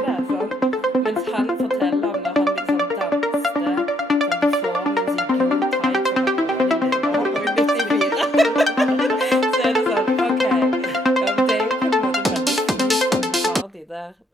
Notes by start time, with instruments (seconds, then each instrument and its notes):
0.08 synth pluck C4
0.18 synth pluck C4
0.29 synth pluck D4
0.40 synth pluck A4
0.51 synth pluck C5
0.62 synth pluck C4
0.73 synth pluck A4
0.84 synth pluck C5
0.95 synth pluck C4
1.05 synth pluck A4
1.16 synth pluck F4
1.27 synth pluck A4
1.38 synth pluck C4
1.49 synth pluck F4
1.60 synth pluck C4
1.71 synth pluck C5
1.81 synth pluck D4
1.92 synth pluck D4
2.03 synth pluck F4
2.14 synth pluck D5
2.25 synth pluck F5
2.36 synth pluck D4
2.47 synth pluck D5
2.58 synth pluck F5
2.69 synth pluck D4
2.79 synth pluck D5
2.90 synth pluck A#4
3.01 synth pluck D5
3.12 synth pluck D4
3.23 synth pluck A#4
3.34 synth pluck D4
3.45 synth pluck F5
3.55 synth pluck D4
3.66 synth pluck D4
3.77 synth pluck F4
3.88 synth pluck D5
3.99 synth pluck F5
4.10 synth pluck D4
4.21 synth pluck D5
4.32 synth pluck F5
4.42 synth pluck D4
4.53 synth pluck D5
4.64 synth pluck A#4
4.75 synth pluck D5
4.86 synth pluck D4
4.97 synth pluck A#4
5.07 synth pluck D4
5.18 synth pluck F5
5.29 synth pluck C4
5.40 synth pluck C4
5.51 synth pluck D4
5.62 synth pluck G4
5.73 synth pluck C5
5.84 synth pluck C4
5.94 synth pluck G4
6.05 synth pluck C5
6.16 synth pluck C4
6.27 synth pluck G4
6.38 synth pluck E4
6.49 synth pluck G4
6.60 synth pluck C4
6.71 synth pluck E4
6.82 synth pluck C4
6.92 synth pluck C5
7.03 synth pluck D4
7.14 synth pluck D4
7.25 synth pluck G4
7.36 synth pluck D5
7.47 synth pluck G5
7.58 synth pluck D4
7.69 synth pluck D5
7.79 synth pluck G5
7.90 synth pluck D4
8.01 synth pluck D5
8.12 synth pluck A#4
8.23 synth pluck D5
8.34 synth pluck D4
8.45 synth pluck A#4
8.56 synth pluck D4
8.66 synth pluck G5
8.77 synth pluck C4
8.88 synth pluck C4
8.99 synth pluck D4
9.10 synth pluck A4
9.21 synth pluck C5
9.32 synth pluck C4
9.43 synth pluck A4
9.53 synth pluck C5
9.64 synth pluck C4
9.75 synth pluck A4
9.86 synth pluck F4
9.97 synth pluck A4
10.08 synth pluck C4
10.19 synth pluck F4
10.29 synth pluck C4
10.40 synth pluck C5
10.51 synth pluck C4
10.62 synth pluck C4
10.73 synth pluck F4
10.84 synth pluck C5
10.95 synth pluck F5
11.05 synth pluck C4
11.16 synth pluck C5
11.27 synth pluck F5
11.38 synth pluck C4
11.49 synth pluck C5
11.60 synth pluck A4
11.71 synth pluck C5
11.82 synth pluck C4
11.92 synth pluck A4
12.03 synth pluck C4
12.14 synth pluck F5
12.25 synth pluck C4, kick, closed hi-hat
12.36 synth pluck C4, closed hi-hat
12.47 synth pluck D4, open hi-hat
12.58 synth pluck A4, closed hi-hat
12.69 synth pluck C5, kick, closed hi-hat
12.79 synth pluck C4, closed hi-hat
12.90 synth pluck A4, open hi-hat
13.01 synth pluck C5, closed hi-hat
13.12 synth pluck C4, kick, closed hi-hat
13.23 synth pluck A4, closed hi-hat
13.34 synth pluck F4, open hi-hat
13.44 synth pluck A4, closed hi-hat
13.55 synth pluck C4, kick, closed hi-hat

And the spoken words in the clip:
det. sånn. Mens han forteller om når han liksom danste sånn performance i gul tights under OL i Lillehammer i 94. så er det sånn OK. Ja, men det er jo på en måte veldig fint at vi har de der